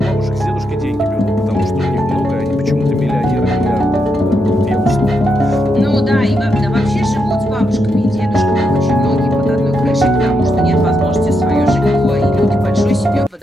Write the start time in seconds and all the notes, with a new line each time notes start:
Already playing: C#2 E5
0.00 G#2
0.12 A4
0.40 G#5
0.71 A4
0.81 D4
1.00 E5
1.19 G#2
1.27 A4
1.37 A3
1.54 F#2 G#5
1.69 A4
1.75 C#3
1.84 G#5
1.94 A3 A5
2.11 C#4 G#5
2.25 C#5
2.40 A4
2.50 C#3 C#4
2.67 D3 A3
2.82 A4
2.86 C#3
2.94 C#3
3.05 A3
3.09 G#5
3.24 B1 F#5
3.36 A4
3.42 F#2
3.51 F#5
3.61 A3
3.66 G#5
3.80 D4 F#5
3.94 D5
4.06 A4
4.14 D4
4.20 F#2
4.32 G#2 A3
4.46 F#2 A4
4.57 F#2
4.67 A3 F#5
4.85 C#2 F5
4.99 G#2 G#4
5.12 F5
5.21 G#3
5.26 F#5
5.40 C#4 F5
5.52 C#5
5.66 G#4
5.76 G#2 C#4
5.93 A2 G#3
6.08 G#4
6.13 G#2
6.23 G#2
6.32 G#3
6.37 F5
6.53 C#2 G#5
6.69 A4
6.75 G#2
6.85 G#5
6.96 A3
7.02 A5
7.17 G#5
7.31 E5
7.46 A4
7.61 G#2
7.74 A2 A3
7.89 A4
7.95 G#2
8.04 G#2
8.15 A3
8.19 G#5
8.34 F#2 G#5
8.48 A4
8.52 A3
8.60 G#5
8.69 C#3
8.75 C#5
8.89 B2 G#5
9.05 A4
9.10 C#3
9.18 G#5
9.32 C#5
9.45 A3 A4
9.60 C#3
9.74 G#5
9.83 C#4
9.87 C#5
10.01 B1 F#5
10.15 A4
10.21 A3
10.30 F#5
10.39 F#2
10.46 D5
10.58 E2 F#5
10.73 F#2 A4
10.87 F#5
11.01 D5
11.15 A3 A4
11.28 F#2
11.42 F#5
11.51 D4
11.56 D5
11.68 C#2 F5
11.82 G#3 G#4
11.94 F5
12.04 G#2
12.09 C#5
12.22 F#2 F5
12.38 G#4
12.43 G#2
12.50 F5
12.65 C#5
12.77 G#3 G#4
12.90 G#2
13.05 F5
13.14 C#4 C#5